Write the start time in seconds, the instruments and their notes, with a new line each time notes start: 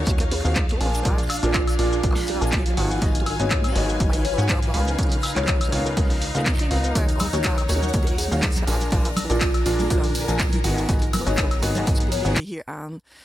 Already playing: string section D#4 C#5, string machine F4 F5
0.07 analog synth bass D#2, grand piano D#3 A#3 C#4 D#4 F#4 C#5, kick, closed hi-hat, shaker
0.20 closed hi-hat, shaker
0.31 kalimba G#4, open hi-hat
0.45 analog synth bass D#2, grand piano D#3 A#3 C#4 D#4 F#4 F5, shaker
0.56 kick, clap, closed hi-hat, shaker
0.69 closed hi-hat, shaker
0.80 analog synth bass A#1, grand piano A#2 A#3 D4 F4 G#4 G#5, string section D4, open hi-hat
0.94 shaker
1.05 analog synth bass A#1, grand piano A#2 A#3 D4 F4 G#4 D5, kick, closed hi-hat, shaker
1.18 closed hi-hat, shaker
1.30 open hi-hat, high woodblock
1.43 analog synth bass A#1, grand piano A#2 A#3 D4 F4 G#4 D5, kalimba F4, string section G#5, closed hi-hat, shaker
1.54 string section A#4, kick, clap, closed hi-hat, high woodblock, shaker
1.67 closed hi-hat, high woodblock, shaker
1.79 analog synth bass A#1, grand piano A#2 A#3 D4 F4 G#4 D5, kalimba F4, open hi-hat
1.92 kalimba F4, shaker
2.03 analog synth bass A#1, grand piano A#2 A#3 D4 F4 G#4 D5, kick, closed hi-hat, shaker
2.17 open hi-hat, shaker
2.28 open hi-hat
2.41 analog synth bass A#1, grand piano A#2 A#3 D4 F4 G#4 G#5, shaker
2.52 kick, clap, closed hi-hat, shaker
2.66 closed hi-hat, shaker
2.77 analog synth bass G#1, grand piano G#2 B3 D#4 F#4 G#4 F#5, string section F#3, open hi-hat
2.91 shaker
3.02 analog synth bass G#1, grand piano G#2 B3 D#4 F#4 G#4 D#5, kick, closed hi-hat, shaker
3.15 closed hi-hat, shaker
3.26 open hi-hat, high woodblock
3.40 analog synth bass G#1, grand piano G#2 B3 D#4 F#4 G#4 D#5, string section B4, kalimba C#5, closed hi-hat, shaker
3.51 kick, clap, closed hi-hat, high woodblock, shaker
3.64 closed hi-hat, high woodblock, shaker
3.76 analog synth bass G#1, grand piano G#2 B3 D#4 F#4 G#4 D#5, kalimba A#4, open hi-hat
3.89 shaker
4.00 analog synth bass G#1, grand piano G#2 B3 D#4 F#4 G#4 D#5, kick, closed hi-hat, shaker
4.13 closed hi-hat, shaker
4.25 kalimba C#5, open hi-hat
4.38 grand piano G#2 B3 D#4 F#4 G#4 F#5, analog synth bass G#2, shaker
4.49 kick, clap, closed hi-hat, shaker
4.63 closed hi-hat, shaker
4.74 analog synth bass C#2, grand piano C#3 B3 D#4 F4 A#4 F5, string section D#4, open hi-hat
4.88 shaker
4.99 analog synth bass C#2, grand piano C#3 B3 D#4 F4 A#4 C#5, kick, closed hi-hat, shaker
5.12 closed hi-hat, shaker
5.23 open hi-hat, high woodblock
5.36 analog synth bass C#2, grand piano C#3 B3 D#4 F4 A#4 C#5, kalimba C#5, clap, closed hi-hat, shaker
5.48 kalimba C#5, kick, clap, closed hi-hat, high woodblock, shaker
5.61 closed hi-hat, high woodblock, shaker
5.72 analog synth bass C#2, grand piano C#3 B3 D#4 F4 A#4 C#5, string section F5, open hi-hat
5.86 kalimba A#4, shaker
5.97 analog synth bass C#2, grand piano C#3 B3 D#4 F4 A#4, kalimba A#4, kick, closed hi-hat, shaker
6.10 open hi-hat, shaker
6.22 open hi-hat
6.35 analog synth bass C#2, grand piano C#3 B3 D#4 F4 A#4 F5, closed hi-hat, shaker
6.46 kick, clap, closed hi-hat, shaker
6.59 closed hi-hat, shaker
6.71 analog synth bass C#2, grand piano B3 D#4 F4 A#4 F5, open hi-hat
6.84 closed hi-hat, shaker
6.95 analog synth bass D#2, grand piano D#3 A#3 C#4 D#4 F#4 C#5, string machine A#4 A#5, kick, closed hi-hat, tambourine, shaker
7.09 closed hi-hat, tambourine, shaker
7.17 string section C#5, open hi-hat, tambourine, high conga, high woodblock, shaker
7.33 analog synth bass D#2, grand piano D#3 A#3 C#4 D#4 F#4 C#5, kalimba C#5, snare, closed hi-hat, tambourine, shaker
7.44 kick, snare, clap, closed hi-hat, tambourine, high woodblock, shaker
7.45 shaker
7.58 snare, closed hi-hat, tambourine, high woodblock, shaker
7.69 analog synth bass D#2, grand piano D#3 A#3 C#4 D#4 F#4 C#5, kalimba A#4, open hi-hat, tambourine, shaker
7.73 string section F#5
7.82 tambourine, high conga, shaker
7.93 analog synth bass D#2, grand piano D#3 A#3 C#4 D#4 F#4 C#5, kick, closed hi-hat, tambourine, shaker
8.07 closed hi-hat, tambourine, shaker
8.18 kalimba G#4, open hi-hat, tambourine, shaker
8.31 analog synth bass D#2, grand piano D#3 A#3 C#4 D#4 F#4 F5, tambourine, shaker
8.43 kick, snare, clap, closed hi-hat, shaker
8.56 snare, closed hi-hat, tambourine, high conga, shaker
8.67 analog synth bass A#1, grand piano A#2 A#3 D4 F4 G#4 G#5, string section D4, open hi-hat, tambourine, shaker
8.80 tambourine, shaker
8.92 analog synth bass A#1, grand piano A#2 A#3 D4 F4 G#4 D5, kick, closed hi-hat, open hi-hat, tambourine, shaker
8.97 string section A#4
9.05 closed hi-hat, tambourine, shaker
9.16 open hi-hat, tambourine, high conga, high woodblock, shaker
9.30 analog synth bass A#1, grand piano A#2 A#3 D4 F4 G#4 D5, kalimba F4, closed hi-hat, tambourine, shaker
9.41 kalimba F4, kick, snare, clap, closed hi-hat, tambourine, high woodblock, shaker
9.54 string section G#5, snare, closed hi-hat, tambourine, high woodblock, shaker
9.66 analog synth bass A#1, grand piano A#2 A#3 D4 F4 G#4 D5, kalimba F4, open hi-hat, tambourine, shaker
9.79 kalimba F4, tambourine, high conga, shaker
9.90 analog synth bass A#1, grand piano A#2 A#3 D4 F4 G#4 D5, kick, closed hi-hat, tambourine, shaker
10.04 open hi-hat, tambourine, shaker
10.15 open hi-hat, tambourine, shaker
10.28 analog synth bass A#1, grand piano A#2 A#3 D4 F4 G#4 G#5, closed hi-hat, tambourine, shaker
10.39 kick, snare, clap, closed hi-hat, tambourine, shaker
10.53 closed hi-hat, tambourine, high conga, shaker
10.64 analog synth bass G#1, grand piano G#2 B3 D#4 F#4 G#4 F#5, string section B3, open hi-hat, tambourine, shaker
10.78 tambourine, shaker
10.89 analog synth bass G#1, grand piano G#2 B3 D#4 F#4 G#4 D#5, kick, closed hi-hat, tambourine, shaker
11.01 closed hi-hat, tambourine, shaker
11.12 string section G#4, open hi-hat, tambourine, high conga, high woodblock, shaker
11.26 analog synth bass G#1, grand piano G#2 B3 D#4 F#4 G#4 D#5, kalimba C#5, snare, closed hi-hat, tambourine, shaker
11.38 kick, snare, clap, closed hi-hat, high woodblock, shaker
11.51 string section F#5, snare, closed hi-hat, tambourine, high woodblock, shaker
11.62 analog synth bass G#1, grand piano G#2 B3 D#4 F#4 G#4 D#5, kalimba A#4, open hi-hat, tambourine, shaker
11.75 tambourine, high conga, shaker
11.87 analog synth bass G#1, grand piano G#2 B3 F#4 G#4 D#5, kick, closed hi-hat, tambourine, shaker
12.00 closed hi-hat, tambourine, shaker
12.12 kalimba C#5, open hi-hat, tambourine, shaker
12.25 analog synth bass G#1, grand piano G#2 B3 D#4 F#4 G#4 F#5, tambourine, shaker
12.36 kick, snare, clap, closed hi-hat, tambourine, shaker